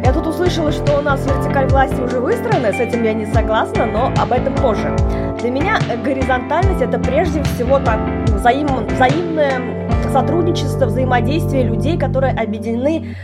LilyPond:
<<
  \new Staff \with { instrumentName = "Tine electric piano" } { \time 4/4 \key g \dorian \tempo 4 = 73 <c' f' g' a' d''>4. <c' f' g' a' d''>2 r8 | <cis' f' g' a' e''>4. <cis' f' g' a' e''>2 r8 | <f c' g' a' e''>4. <f c' g' a' e''>2~ <f c' g' a' e''>8 | <bes f' g' a' d''>1 | }
  \new Staff \with { instrumentName = "Clean electric guitar" } { \time 4/4 \key g \dorian << { r2. c''16 g''8. | r1 | r1 | r1 | } \\ { r8 <a d' f' g'>16 r4 <a d' f' g'>16 r8. <a d' f' g'>16 r8 <a cis' f' g'>8~ | <a cis' f' g'>16 r16 <a cis' f' g'>16 r4 <a cis' f' g'>16 r8. <a cis' f' g'>16 r8 <c' e' f' g'>8~ | <c' e' f' g'>16 r16 <c' e' f' g'>16 r4 <c' e' f' g'>16 r8. <c' e' f' g'>16 r8 <c' e' f' g'>16 r16 | <bes f' g'>1 | } >> }
  \new Staff \with { instrumentName = "Ambient pad" } { \time 4/4 \key g \dorian << { a'2.~ a'8 g'8~ | g'1~ | g'4. a'2~ a'8 | <g bes f'>1 | } \\ { <f d' g'>2.~ <f d' g'>8 <a cis'>8~ | <a cis'>2.~ <a cis'>8 <d f c' e''>8~ | <d f c' e''>1 | r1 | } >> }
  \new Staff \with { instrumentName = "Slap bass" } { \clef bass \time 4/4 \key g \dorian r8 f,,16 f,,16 r16 f,,8. r16 a,,16 r4. | r8 a,,16 a,,16 r16 a,,4 r8 a,,16 r8 d,16 r16 | r8 d,16 d,16 r16 d,8. r8 a,,16 a,,16 r4 | g,,2. r4 | }
  \new DrumStaff \with { instrumentName = "Drums" } \drummode { \time 4/4 <hh bd>8 hh8 <hh sn>8 <hh bd>8 <hh bd>8 hh16 hh16 <hh sn>8 hh8 | <hh bd>8 hh8 <hh sn>8 <hh bd>8 <hh bd>8 hh16 hh16 <hh sn>8 hh8 | <hh bd>8 hh8 <hh sn>8 <hh bd>8 <hh bd>8 hh16 hh16 <hh sn>8 hh8 | <hho bd>4 r4 r4 r4 | }
>>